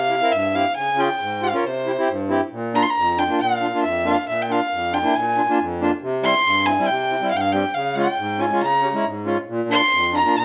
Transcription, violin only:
0.00 0.33 F5 medium
0.32 0.56 E5 medium
0.55 0.75 F5 medium
0.76 1.01 G#5 loud
1.00 1.45 G5 loud
1.43 1.57 F5 medium
1.58 1.68 C#5 soft
1.66 2.09 C5 medium
2.75 2.84 A#5 loud
2.82 2.92 C6 medium
2.90 3.20 A#5 loud
3.18 3.40 G5 medium
3.41 3.81 F5 medium
3.83 4.08 E5 medium
4.07 4.28 F5 medium
4.28 4.43 E5 medium
4.42 4.53 G5 medium
4.51 4.95 F5 medium
4.94 5.17 G5 medium
5.16 5.59 G#5 medium
6.24 6.68 C6 loud
6.66 6.88 G#5 medium
6.87 7.30 G5 medium
7.31 7.38 F5 medium
7.36 7.42 G5 medium
7.40 7.53 F5 medium
7.52 7.76 G5 medium
7.74 7.97 F5 medium
7.96 8.42 G5 medium
8.41 8.62 G#5 medium
8.63 9.03 A#5 medium
9.71 10.11 C6 loud
10.17 10.40 A#5 loud
10.38 10.44 G#5 medium

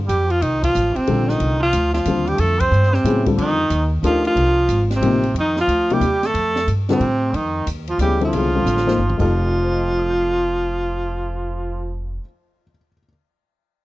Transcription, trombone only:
0.06 0.28 G3 medium
0.27 0.42 F3 medium
0.40 0.61 D#3 medium
0.61 0.95 F3 medium
0.93 1.28 C3 medium
1.27 1.59 D#3 medium
1.60 1.91 F3 medium
1.92 2.28 F3 medium
2.26 2.38 G3 medium
2.37 2.60 A3 medium
2.59 2.93 C4 medium
2.92 3.25 C3 medium
3.37 3.88 D#3 medium
4.03 4.23 F3 medium
4.26 4.87 F3 medium
4.95 5.34 C3 medium
5.38 5.56 D#3 medium
5.58 5.94 F3 medium
5.92 6.27 G3 medium
6.25 6.68 A3 medium
6.89 7.36 C3 medium
7.35 7.67 D#3 medium
7.89 7.99 F3 medium
8.00 8.19 G3 medium
8.22 9.16 F3 medium
9.20 12.05 F3 medium

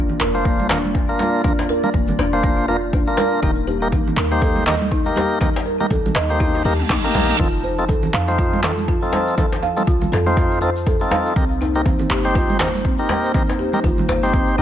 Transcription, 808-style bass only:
0.00 0.14 F1 medium
0.21 1.14 F1 medium
1.94 2.12 F1 medium
2.19 3.13 F1 medium
3.43 3.94 D#1 medium
3.92 4.11 A#1 medium
4.17 5.11 D#2 medium
5.91 6.09 A#1 medium
6.15 6.64 D#2 medium
6.65 6.83 D#2 loud
6.90 7.00 A#1 medium
7.15 7.33 A#1 medium
7.39 7.91 F1 medium
7.89 8.07 C2 medium
8.14 9.08 F2 medium
9.87 10.06 C2 medium
10.12 11.06 F2 loud
11.36 11.87 C2 medium
11.86 12.04 G1 medium
12.10 13.04 G1 loud
13.84 14.02 G1 medium
14.09 14.58 G1 medium
14.58 14.62 G1 loud

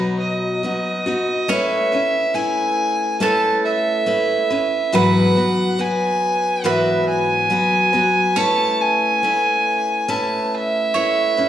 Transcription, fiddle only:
0.00 0.20 B4 medium
0.20 1.51 D#5 medium
1.49 2.36 E5 medium
2.35 3.20 G#5 medium
3.20 3.61 A5 medium
3.65 4.97 E5 medium
4.95 5.82 F#5 medium
5.81 6.69 G#5 medium
6.67 7.08 E5 medium
7.08 8.38 G#5 medium
8.37 8.82 A5 loud
8.81 10.11 G#5 loud
10.09 10.56 A5 medium
10.54 11.48 E5 medium

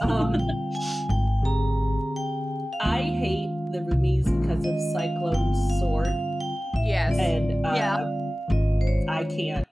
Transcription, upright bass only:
0.03 0.50 A#1 medium
1.09 1.96 G#1 medium
2.85 3.33 D#2 medium
3.91 4.21 C2 loud
4.26 4.56 A#1 loud
5.32 6.09 G1 medium
6.73 7.61 A1 medium
8.50 8.97 G#1 loud
9.56 9.64 A#1 medium

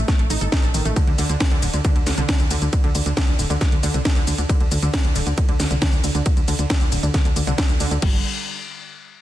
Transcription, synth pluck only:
0.08 0.14 A3 loud
0.19 0.23 A3 medium
0.30 0.33 D#4 medium
0.41 0.44 A4 medium
0.52 0.56 D#4 loud
0.63 0.66 A4 medium
0.74 0.80 D#3 medium
0.85 0.92 A3 medium
0.96 1.00 D3 medium
1.07 1.10 D3 medium
1.18 1.25 D3 loud
1.29 1.34 D3 medium
1.41 1.43 D3 medium
1.52 1.58 D3 loud
1.63 1.67 D3 medium
1.74 1.76 D3 medium
1.85 1.91 D3 loud
1.96 2.00 D3 medium
2.07 2.09 D3 medium
2.18 2.24 D3 loud
2.29 2.33 D3 medium
2.40 2.42 D3 medium
2.51 2.57 D3 loud
2.62 2.66 D3 medium
2.73 2.75 D3 medium
2.84 2.90 D3 loud
2.95 2.99 D3 medium
3.06 3.08 D3 medium
3.17 3.23 D3 loud
3.28 3.32 D3 medium
3.39 3.42 D3 medium
3.50 3.56 D3 loud
3.61 3.65 D3 medium
3.72 3.75 D3 medium
3.83 3.89 D3 loud
3.94 3.98 D3 medium
4.05 4.08 D3 medium
4.16 4.22 D3 loud
4.27 4.31 D3 medium
4.38 4.41 D3 medium
4.49 4.55 D3 loud
4.60 4.65 D3 medium
4.71 4.74 D3 medium
4.83 4.89 D3 loud
5.05 5.07 D3 medium
5.16 5.22 D3 loud
5.27 5.31 D3 medium
5.38 5.40 D3 medium
5.49 5.55 D3 loud
5.60 5.64 D3 medium
5.71 5.73 D3 medium
5.82 5.88 D3 loud
5.93 5.97 D3 medium
6.04 6.06 D3 medium
6.15 6.21 D3 loud
6.26 6.30 D3 medium
6.37 6.39 D3 medium
6.48 6.54 D3 loud
6.59 6.63 D3 medium
6.70 6.72 D3 medium
6.81 6.87 D3 loud
6.92 6.96 D3 medium
7.03 7.06 D3 medium
7.14 7.20 D3 loud
7.25 7.29 D3 medium
7.36 7.39 D3 medium
7.47 7.53 D3 loud
7.58 7.62 D3 medium
7.69 7.72 D3 medium
7.80 7.86 D3 loud
7.91 7.95 D3 medium
8.02 8.23 G3 medium

